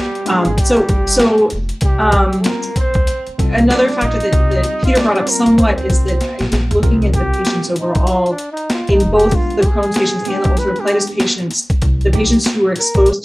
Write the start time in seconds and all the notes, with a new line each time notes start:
Already playing: G3 G4
0.15 closed hi-hat
0.24 G#3 B3 D4 F4 G#4, closed hi-hat
0.45 G#1, closed hi-hat
0.56 G3 G4, kick, closed hi-hat
0.77 muted upright bass stroke, closed hi-hat
0.89 G1, kick, closed hi-hat
1.07 closed hi-hat
1.19 snare, closed hi-hat
1.38 closed hi-hat
1.50 F1, closed hi-hat
1.69 closed hi-hat
1.81 C2 G3 G4, kick, closed hi-hat
2.12 kick, closed hi-hat
2.33 closed hi-hat
2.40 A3 A4
2.44 G3 A#3 C4 F4 A#4, snare, closed hi-hat
2.64 closed hi-hat
2.76 C4 C5, kick, closed hi-hat
2.94 D2, kick, closed hi-hat
3.07 closed hi-hat
3.27 muted upright bass stroke, closed hi-hat
3.38 C2 G3 C4 F4 A4, kick, closed hi-hat
3.58 closed hi-hat
3.70 D4 D5, snare, closed hi-hat
3.88 closed hi-hat
4.01 A#1 D#4 D#5, closed hi-hat
4.20 closed hi-hat
4.32 C2 G3 C4 F4 F#4, kick, closed hi-hat
4.40 G4
4.51 closed hi-hat
4.63 closed hi-hat
4.83 F4 F5, kick, closed hi-hat
4.95 D4 D5, snare, closed hi-hat
5.16 closed hi-hat
5.25 G3 A#3 C4 F4 A#4, closed hi-hat
5.29 A#4
5.46 D2, closed hi-hat
5.58 C4 C5, kick, closed hi-hat
5.78 closed hi-hat
5.90 C2, kick, closed hi-hat
6.08 closed hi-hat
6.21 snare, closed hi-hat
6.39 A#1, snare, closed hi-hat
6.52 A#1, snare, closed hi-hat
6.71 closed hi-hat, floor tom
6.82 C2 G3 C4 F4 A#4, kick, closed hi-hat
7.02 closed hi-hat
7.14 G4, kick, closed hi-hat
7.34 closed hi-hat
7.45 snare, closed hi-hat
7.76 D#4, closed hi-hat
7.95 A#1, kick, closed hi-hat
8.07 closed hi-hat
8.11 F4
8.26 closed hi-hat
8.30 D4
8.38 closed hi-hat
8.52 D#4
8.57 closed hi-hat
8.70 F4, snare, closed hi-hat
8.87 kick, closed hi-hat
8.93 D#4
9.00 F1, closed hi-hat
9.14 G4
9.19 closed hi-hat
9.31 G#3 B3 D4 F4, kick, closed hi-hat
9.35 F4
9.50 closed hi-hat
9.61 G4, kick, closed hi-hat
9.67 G#4
9.83 closed hi-hat
9.94 snare, closed hi-hat
10.25 G#3 B3 D4 G4, closed hi-hat
10.34 G#5
10.44 kick, closed hi-hat
10.57 B4, closed hi-hat
10.76 closed hi-hat
10.80 G4
10.87 closed hi-hat
11.07 closed hi-hat
11.20 snare, closed hi-hat
11.38 closed hi-hat
11.51 closed hi-hat
11.70 kick, closed hi-hat
11.82 C2, kick, closed hi-hat
12.01 closed hi-hat
12.13 F3 A#3 D#4 G4, kick, closed hi-hat
12.33 closed hi-hat
12.44 snare, closed hi-hat
12.76 A#4, closed hi-hat
12.94 A#1, kick, closed hi-hat
13.06 closed hi-hat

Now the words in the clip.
Um, so, so um, another factor that, that Peter brought up somewhat is that I think looking at the patients overall, in both the Crohn's patients and the ulcerative colitis patients, the patients who were exposed